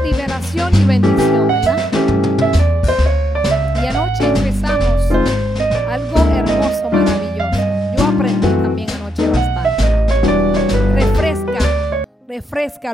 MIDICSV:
0, 0, Header, 1, 5, 480
1, 0, Start_track
1, 0, Tempo, 453515
1, 1242, Time_signature, 4, 2, 24, 8
1, 12745, End_track
2, 0, Start_track
2, 0, Title_t, "Grand piano"
2, 0, Program_c, 0, 0
2, 0, Note_on_c, 0, 72, 81
2, 128, Note_off_c, 0, 72, 0
2, 1089, Note_on_c, 0, 67, 80
2, 1091, Note_on_c, 0, 52, 72
2, 1094, Note_on_c, 0, 57, 65
2, 1097, Note_on_c, 0, 61, 72
2, 1231, Note_off_c, 0, 52, 0
2, 1236, Note_off_c, 0, 61, 0
2, 1236, Note_off_c, 0, 67, 0
2, 1237, Note_off_c, 0, 57, 0
2, 1247, Note_on_c, 0, 52, 70
2, 1252, Note_on_c, 0, 61, 64
2, 1252, Note_on_c, 0, 67, 85
2, 1253, Note_on_c, 0, 57, 65
2, 1532, Note_off_c, 0, 52, 0
2, 1534, Note_off_c, 0, 61, 0
2, 1534, Note_off_c, 0, 67, 0
2, 1535, Note_off_c, 0, 57, 0
2, 1579, Note_on_c, 0, 78, 103
2, 1727, Note_off_c, 0, 78, 0
2, 1760, Note_on_c, 0, 76, 93
2, 1940, Note_off_c, 0, 76, 0
2, 2041, Note_on_c, 0, 52, 67
2, 2044, Note_on_c, 0, 57, 60
2, 2046, Note_on_c, 0, 61, 66
2, 2049, Note_on_c, 0, 67, 73
2, 2556, Note_on_c, 0, 76, 87
2, 2651, Note_off_c, 0, 52, 0
2, 2652, Note_off_c, 0, 57, 0
2, 2653, Note_off_c, 0, 61, 0
2, 2655, Note_off_c, 0, 67, 0
2, 2696, Note_off_c, 0, 76, 0
2, 2744, Note_on_c, 0, 74, 75
2, 3024, Note_off_c, 0, 74, 0
2, 3052, Note_on_c, 0, 72, 93
2, 3184, Note_off_c, 0, 72, 0
2, 3236, Note_on_c, 0, 73, 77
2, 3511, Note_off_c, 0, 73, 0
2, 3548, Note_on_c, 0, 74, 86
2, 3672, Note_off_c, 0, 74, 0
2, 3713, Note_on_c, 0, 76, 77
2, 3989, Note_off_c, 0, 76, 0
2, 3998, Note_on_c, 0, 77, 86
2, 4112, Note_off_c, 0, 77, 0
2, 4128, Note_on_c, 0, 77, 66
2, 4158, Note_off_c, 0, 77, 0
2, 4177, Note_on_c, 0, 78, 94
2, 4441, Note_on_c, 0, 50, 63
2, 4441, Note_on_c, 0, 61, 55
2, 4443, Note_on_c, 0, 66, 66
2, 4445, Note_on_c, 0, 57, 59
2, 4461, Note_off_c, 0, 78, 0
2, 4475, Note_on_c, 0, 74, 83
2, 4562, Note_off_c, 0, 74, 0
2, 4587, Note_off_c, 0, 50, 0
2, 4587, Note_off_c, 0, 61, 0
2, 4588, Note_off_c, 0, 66, 0
2, 4589, Note_off_c, 0, 57, 0
2, 4965, Note_on_c, 0, 74, 87
2, 5392, Note_off_c, 0, 74, 0
2, 5398, Note_on_c, 0, 56, 54
2, 5400, Note_on_c, 0, 51, 60
2, 5403, Note_on_c, 0, 60, 58
2, 5406, Note_on_c, 0, 65, 75
2, 5442, Note_on_c, 0, 72, 80
2, 5546, Note_off_c, 0, 56, 0
2, 5547, Note_off_c, 0, 51, 0
2, 5548, Note_off_c, 0, 60, 0
2, 5550, Note_off_c, 0, 65, 0
2, 5871, Note_off_c, 0, 72, 0
2, 5924, Note_on_c, 0, 75, 92
2, 6061, Note_off_c, 0, 75, 0
2, 6085, Note_on_c, 0, 74, 76
2, 6513, Note_off_c, 0, 74, 0
2, 6513, Note_on_c, 0, 50, 64
2, 6513, Note_on_c, 0, 58, 63
2, 6513, Note_on_c, 0, 64, 75
2, 6514, Note_on_c, 0, 56, 59
2, 6868, Note_on_c, 0, 75, 91
2, 6998, Note_off_c, 0, 58, 0
2, 6999, Note_off_c, 0, 50, 0
2, 6999, Note_off_c, 0, 56, 0
2, 6999, Note_off_c, 0, 64, 0
2, 7303, Note_off_c, 0, 75, 0
2, 7324, Note_on_c, 0, 51, 66
2, 7325, Note_on_c, 0, 62, 60
2, 7328, Note_on_c, 0, 55, 66
2, 7333, Note_on_c, 0, 65, 78
2, 7342, Note_on_c, 0, 74, 82
2, 7468, Note_off_c, 0, 51, 0
2, 7469, Note_off_c, 0, 62, 0
2, 7470, Note_off_c, 0, 55, 0
2, 7473, Note_off_c, 0, 65, 0
2, 7779, Note_off_c, 0, 74, 0
2, 7827, Note_on_c, 0, 77, 97
2, 7971, Note_off_c, 0, 77, 0
2, 8025, Note_on_c, 0, 75, 80
2, 8442, Note_off_c, 0, 75, 0
2, 8444, Note_on_c, 0, 51, 59
2, 8444, Note_on_c, 0, 55, 57
2, 8444, Note_on_c, 0, 62, 50
2, 8449, Note_on_c, 0, 65, 65
2, 8921, Note_on_c, 0, 57, 60
2, 8923, Note_off_c, 0, 51, 0
2, 8923, Note_off_c, 0, 55, 0
2, 8923, Note_off_c, 0, 62, 0
2, 8925, Note_off_c, 0, 65, 0
2, 8925, Note_on_c, 0, 52, 64
2, 8927, Note_on_c, 0, 66, 80
2, 8929, Note_on_c, 0, 60, 61
2, 9208, Note_off_c, 0, 57, 0
2, 9210, Note_off_c, 0, 52, 0
2, 9211, Note_off_c, 0, 66, 0
2, 9212, Note_off_c, 0, 60, 0
2, 9719, Note_on_c, 0, 51, 63
2, 9721, Note_on_c, 0, 57, 56
2, 9724, Note_on_c, 0, 59, 60
2, 9728, Note_on_c, 0, 63, 67
2, 9864, Note_off_c, 0, 51, 0
2, 9865, Note_off_c, 0, 57, 0
2, 9867, Note_off_c, 0, 59, 0
2, 9869, Note_off_c, 0, 63, 0
2, 9915, Note_on_c, 0, 78, 88
2, 10207, Note_off_c, 0, 78, 0
2, 10210, Note_on_c, 0, 76, 85
2, 10361, Note_off_c, 0, 76, 0
2, 10397, Note_on_c, 0, 75, 81
2, 10688, Note_off_c, 0, 75, 0
2, 10697, Note_on_c, 0, 73, 88
2, 10826, Note_on_c, 0, 52, 58
2, 10826, Note_on_c, 0, 55, 56
2, 10828, Note_on_c, 0, 66, 64
2, 10832, Note_on_c, 0, 62, 55
2, 10844, Note_off_c, 0, 73, 0
2, 10881, Note_on_c, 0, 74, 96
2, 11170, Note_off_c, 0, 74, 0
2, 11181, Note_on_c, 0, 73, 81
2, 11325, Note_off_c, 0, 73, 0
2, 11365, Note_on_c, 0, 71, 80
2, 11651, Note_off_c, 0, 71, 0
2, 11658, Note_on_c, 0, 69, 77
2, 11803, Note_off_c, 0, 69, 0
2, 11850, Note_on_c, 0, 67, 69
2, 12133, Note_off_c, 0, 67, 0
2, 12147, Note_on_c, 0, 71, 84
2, 12174, Note_off_c, 0, 52, 0
2, 12174, Note_off_c, 0, 55, 0
2, 12175, Note_off_c, 0, 66, 0
2, 12177, Note_off_c, 0, 62, 0
2, 12287, Note_off_c, 0, 71, 0
2, 12319, Note_on_c, 0, 74, 85
2, 12607, Note_off_c, 0, 74, 0
2, 12618, Note_on_c, 0, 73, 79
2, 12745, Note_off_c, 0, 73, 0
2, 12745, End_track
3, 0, Start_track
3, 0, Title_t, "Upright bass"
3, 0, Program_c, 1, 32
3, 279, Note_on_c, 1, 41, 81
3, 746, Note_off_c, 1, 41, 0
3, 764, Note_on_c, 1, 43, 104
3, 1228, Note_off_c, 1, 43, 0
3, 1241, Note_on_c, 1, 45, 79
3, 1707, Note_off_c, 1, 45, 0
3, 1722, Note_on_c, 1, 42, 83
3, 2019, Note_off_c, 1, 42, 0
3, 2204, Note_on_c, 1, 43, 85
3, 2669, Note_off_c, 1, 43, 0
3, 2688, Note_on_c, 1, 40, 98
3, 3151, Note_off_c, 1, 40, 0
3, 3160, Note_on_c, 1, 38, 78
3, 3628, Note_off_c, 1, 38, 0
3, 3640, Note_on_c, 1, 37, 87
3, 4108, Note_off_c, 1, 37, 0
3, 4122, Note_on_c, 1, 33, 77
3, 4589, Note_off_c, 1, 33, 0
3, 4607, Note_on_c, 1, 31, 94
3, 5072, Note_off_c, 1, 31, 0
3, 5077, Note_on_c, 1, 29, 77
3, 5547, Note_off_c, 1, 29, 0
3, 5563, Note_on_c, 1, 32, 82
3, 6027, Note_off_c, 1, 32, 0
3, 6033, Note_on_c, 1, 34, 82
3, 6504, Note_off_c, 1, 34, 0
3, 6520, Note_on_c, 1, 38, 88
3, 6679, Note_on_c, 1, 34, 56
3, 6695, Note_off_c, 1, 38, 0
3, 6842, Note_off_c, 1, 34, 0
3, 6846, Note_on_c, 1, 32, 65
3, 6994, Note_off_c, 1, 32, 0
3, 7001, Note_on_c, 1, 39, 79
3, 7468, Note_off_c, 1, 39, 0
3, 7492, Note_on_c, 1, 41, 85
3, 7953, Note_off_c, 1, 41, 0
3, 7963, Note_on_c, 1, 43, 74
3, 8428, Note_off_c, 1, 43, 0
3, 8444, Note_on_c, 1, 46, 93
3, 8909, Note_off_c, 1, 46, 0
3, 8921, Note_on_c, 1, 42, 81
3, 9387, Note_off_c, 1, 42, 0
3, 9399, Note_on_c, 1, 40, 82
3, 9865, Note_off_c, 1, 40, 0
3, 9871, Note_on_c, 1, 35, 77
3, 10341, Note_off_c, 1, 35, 0
3, 10354, Note_on_c, 1, 33, 95
3, 10822, Note_off_c, 1, 33, 0
3, 10831, Note_on_c, 1, 28, 74
3, 11300, Note_off_c, 1, 28, 0
3, 11318, Note_on_c, 1, 31, 89
3, 11783, Note_off_c, 1, 31, 0
3, 11801, Note_on_c, 1, 40, 77
3, 12264, Note_off_c, 1, 40, 0
3, 12277, Note_on_c, 1, 38, 95
3, 12742, Note_off_c, 1, 38, 0
3, 12745, End_track
4, 0, Start_track
4, 0, Title_t, "Muted upright bass strokes"
4, 121, Note_on_c, 9, 29, 39
4, 226, Note_off_c, 9, 29, 0
4, 2047, Note_on_c, 9, 29, 41
4, 2153, Note_off_c, 9, 29, 0
4, 12745, End_track
5, 0, Start_track
5, 0, Title_t, "Drums"
5, 123, Note_on_c, 9, 36, 54
5, 129, Note_on_c, 9, 38, 41
5, 229, Note_off_c, 9, 36, 0
5, 235, Note_off_c, 9, 38, 0
5, 293, Note_on_c, 9, 25, 51
5, 293, Note_on_c, 9, 38, 50
5, 399, Note_off_c, 9, 38, 0
5, 447, Note_on_c, 9, 38, 27
5, 552, Note_off_c, 9, 38, 0
5, 604, Note_on_c, 9, 38, 49
5, 710, Note_off_c, 9, 38, 0
5, 770, Note_on_c, 9, 44, 55
5, 774, Note_on_c, 9, 38, 58
5, 876, Note_off_c, 9, 44, 0
5, 880, Note_off_c, 9, 38, 0
5, 1090, Note_on_c, 9, 38, 36
5, 1196, Note_off_c, 9, 38, 0
5, 1250, Note_off_c, 9, 25, 0
5, 1250, Note_on_c, 9, 25, 42
5, 1250, Note_on_c, 9, 38, 43
5, 1356, Note_off_c, 9, 38, 0
5, 1715, Note_on_c, 9, 44, 52
5, 1821, Note_off_c, 9, 44, 0
5, 1876, Note_on_c, 9, 38, 53
5, 1981, Note_off_c, 9, 38, 0
5, 2035, Note_on_c, 9, 38, 70
5, 2141, Note_off_c, 9, 38, 0
5, 2200, Note_on_c, 9, 47, 70
5, 2306, Note_off_c, 9, 47, 0
5, 2364, Note_on_c, 9, 47, 73
5, 2470, Note_off_c, 9, 47, 0
5, 2522, Note_on_c, 9, 47, 95
5, 2628, Note_off_c, 9, 47, 0
5, 2675, Note_on_c, 9, 44, 55
5, 2679, Note_on_c, 9, 38, 53
5, 2781, Note_off_c, 9, 44, 0
5, 2785, Note_off_c, 9, 38, 0
5, 2998, Note_on_c, 9, 36, 66
5, 2999, Note_on_c, 9, 49, 68
5, 3104, Note_off_c, 9, 36, 0
5, 3105, Note_off_c, 9, 49, 0
5, 3158, Note_off_c, 9, 25, 0
5, 3158, Note_on_c, 9, 25, 43
5, 3158, Note_on_c, 9, 38, 38
5, 3264, Note_off_c, 9, 38, 0
5, 3640, Note_on_c, 9, 44, 55
5, 3644, Note_on_c, 9, 38, 62
5, 3746, Note_off_c, 9, 44, 0
5, 3750, Note_off_c, 9, 38, 0
5, 3966, Note_on_c, 9, 38, 36
5, 4072, Note_off_c, 9, 38, 0
5, 4125, Note_off_c, 9, 25, 0
5, 4125, Note_on_c, 9, 25, 50
5, 4125, Note_on_c, 9, 38, 46
5, 4231, Note_off_c, 9, 38, 0
5, 4444, Note_on_c, 9, 38, 39
5, 4550, Note_off_c, 9, 38, 0
5, 4601, Note_on_c, 9, 44, 61
5, 4605, Note_on_c, 9, 38, 58
5, 4707, Note_off_c, 9, 44, 0
5, 4711, Note_off_c, 9, 38, 0
5, 4926, Note_on_c, 9, 38, 36
5, 5032, Note_off_c, 9, 38, 0
5, 5084, Note_off_c, 9, 25, 0
5, 5084, Note_on_c, 9, 25, 48
5, 5084, Note_on_c, 9, 38, 42
5, 5190, Note_off_c, 9, 38, 0
5, 5559, Note_on_c, 9, 44, 56
5, 5563, Note_on_c, 9, 38, 58
5, 5665, Note_off_c, 9, 44, 0
5, 5669, Note_off_c, 9, 38, 0
5, 5878, Note_on_c, 9, 38, 37
5, 5984, Note_off_c, 9, 38, 0
5, 6042, Note_off_c, 9, 25, 0
5, 6042, Note_on_c, 9, 25, 51
5, 6042, Note_on_c, 9, 38, 46
5, 6148, Note_off_c, 9, 38, 0
5, 6516, Note_on_c, 9, 44, 54
5, 6520, Note_on_c, 9, 38, 61
5, 6622, Note_off_c, 9, 44, 0
5, 6626, Note_off_c, 9, 38, 0
5, 6838, Note_on_c, 9, 38, 54
5, 6944, Note_off_c, 9, 38, 0
5, 7001, Note_off_c, 9, 25, 0
5, 7001, Note_on_c, 9, 25, 45
5, 7001, Note_on_c, 9, 38, 44
5, 7107, Note_off_c, 9, 38, 0
5, 7471, Note_on_c, 9, 44, 53
5, 7475, Note_on_c, 9, 38, 60
5, 7577, Note_off_c, 9, 44, 0
5, 7581, Note_off_c, 9, 38, 0
5, 7962, Note_off_c, 9, 25, 0
5, 7962, Note_on_c, 9, 25, 48
5, 7962, Note_on_c, 9, 38, 49
5, 8068, Note_off_c, 9, 38, 0
5, 8435, Note_on_c, 9, 44, 60
5, 8439, Note_on_c, 9, 38, 56
5, 8541, Note_off_c, 9, 44, 0
5, 8545, Note_off_c, 9, 38, 0
5, 8753, Note_on_c, 9, 38, 36
5, 8859, Note_off_c, 9, 38, 0
5, 8908, Note_off_c, 9, 25, 0
5, 8908, Note_on_c, 9, 25, 40
5, 8908, Note_on_c, 9, 38, 44
5, 9014, Note_off_c, 9, 38, 0
5, 9392, Note_on_c, 9, 44, 61
5, 9396, Note_on_c, 9, 38, 66
5, 9498, Note_off_c, 9, 44, 0
5, 9502, Note_off_c, 9, 38, 0
5, 9717, Note_on_c, 9, 38, 38
5, 9822, Note_off_c, 9, 38, 0
5, 9878, Note_off_c, 9, 25, 0
5, 9878, Note_on_c, 9, 25, 49
5, 9878, Note_on_c, 9, 38, 46
5, 9984, Note_off_c, 9, 38, 0
5, 10350, Note_on_c, 9, 44, 62
5, 10354, Note_on_c, 9, 38, 55
5, 10456, Note_off_c, 9, 44, 0
5, 10460, Note_off_c, 9, 38, 0
5, 10667, Note_on_c, 9, 38, 39
5, 10773, Note_off_c, 9, 38, 0
5, 10827, Note_off_c, 9, 25, 0
5, 10827, Note_on_c, 9, 25, 45
5, 10827, Note_on_c, 9, 38, 42
5, 10933, Note_off_c, 9, 38, 0
5, 11153, Note_on_c, 9, 38, 42
5, 11259, Note_off_c, 9, 38, 0
5, 11308, Note_on_c, 9, 44, 51
5, 11312, Note_on_c, 9, 38, 67
5, 11414, Note_off_c, 9, 44, 0
5, 11418, Note_off_c, 9, 38, 0
5, 11638, Note_on_c, 9, 38, 40
5, 11744, Note_off_c, 9, 38, 0
5, 11793, Note_off_c, 9, 25, 0
5, 11793, Note_on_c, 9, 25, 56
5, 11793, Note_on_c, 9, 38, 45
5, 11899, Note_off_c, 9, 38, 0
5, 12271, Note_on_c, 9, 44, 54
5, 12275, Note_on_c, 9, 38, 62
5, 12377, Note_off_c, 9, 44, 0
5, 12381, Note_off_c, 9, 38, 0
5, 12745, Note_off_c, 9, 25, 0
5, 12745, End_track
0, 0, End_of_file